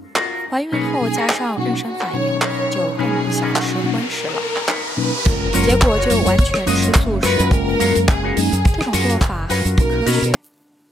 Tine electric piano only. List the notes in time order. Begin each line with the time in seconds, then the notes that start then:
0.72 B2 F#3 A#3 C#4 D#4
1.00 B2 F#3 A#3 C#4 D#4
1.57 B2 F#3 A#3 C#4 D#4
2.13 B2 F#3 C#4 D#4
2.98 B2 F#3 A#3 C#4 D#4
3.26 B2 F#3 C#4 D#4
3.83 B2 F#3 A#3 C#4 D#4
4.96 B2 F#3 A#3 C#4 D#4
5.25 G#3 A#3 C#4 F4
5.53 G#3 A#3 C#4 F4
6.10 G#3 A#3 C#4 F4
6.66 G#3 A#3 C#4 F5
7.51 G#3 A#3 C#4 F4
7.80 G#3 A#3 C#4 F5
8.36 G#3 A#3 C#4 D#4
9.78 A#3 C#4 D#4 F#4
10.06 A#3 C#4 D#4 F#4